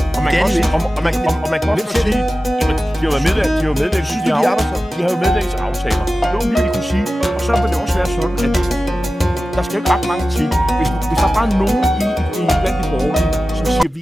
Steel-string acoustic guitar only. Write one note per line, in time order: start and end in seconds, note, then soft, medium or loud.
0.00 0.12 D#3 medium
0.14 0.29 B3 loud
0.30 0.45 D#3 medium
0.47 0.62 B3 medium
0.63 0.78 D#3 loud
0.80 0.95 G#3 medium
0.96 1.11 D#3 medium
1.13 1.28 B3 medium
1.29 1.44 D#3 medium
1.45 1.60 D#4 medium
1.62 1.77 D#3 medium
1.79 1.94 G#3 medium
1.95 2.10 D#3 medium
2.12 2.27 B3 medium
2.28 2.43 D#3 medium
2.45 2.60 B3 medium
2.61 2.76 D#3 loud
2.78 2.93 G#3 medium
2.94 3.09 D#3 medium
3.11 3.25 B3 medium
3.27 3.42 D#3 medium
3.44 3.59 D#4 loud
3.60 3.75 D#3 medium
3.76 3.91 G#3 medium
3.93 4.08 D#3 medium
4.09 4.24 B3 medium
4.26 4.41 D#3 medium
4.43 4.57 B3 medium
4.58 4.73 D#3 medium
4.75 4.90 G#3 medium
4.92 5.07 D#3 medium
5.08 5.23 B3 medium
5.24 5.39 F3 medium
5.41 5.56 F3 medium
5.58 5.73 F3 medium
5.74 5.89 C#4 medium
5.90 6.05 F3 medium
6.07 6.22 F4 loud
6.24 6.39 F3 medium
6.40 6.55 A#3 medium
6.57 6.72 F3 medium
6.73 6.88 C#4 medium
6.90 7.05 F3 medium
7.06 7.21 C#4 medium
7.23 7.38 F3 medium
7.39 7.54 F3 medium
7.56 7.70 F3 medium
7.72 7.87 C#4 medium
7.89 8.03 F3 medium
8.05 8.20 F4 medium
8.22 8.36 F3 medium
8.38 8.53 A#3 medium
8.54 8.69 F3 loud
8.71 8.86 C#4 loud
8.87 9.02 F3 medium
9.04 9.19 C#4 medium
9.20 9.35 F3 medium
9.37 9.52 F3 medium
9.53 9.68 F3 medium
9.70 9.85 C#4 medium
9.86 10.01 F3 medium
10.03 10.18 F4 loud
10.19 10.34 F3 medium
10.36 10.51 A#3 medium
10.52 10.67 D#3 medium
10.68 10.83 B3 loud
10.85 11.00 D#3 medium
11.02 11.17 B3 medium
11.18 11.33 D#3 loud
11.34 11.49 D#3 medium
11.51 11.66 D#3 medium
11.67 11.82 B3 medium
11.84 11.99 D#3 medium
12.00 12.15 D#4 loud
12.17 12.32 D#3 medium
12.33 12.48 G#3 medium
12.50 12.65 D#3 loud
12.66 12.81 B3 loud
12.83 12.98 D#3 medium
12.99 13.14 B3 medium
13.16 13.31 D#3 loud
13.33 13.47 D#3 medium
13.49 13.64 D#3 medium
13.66 13.81 B3 medium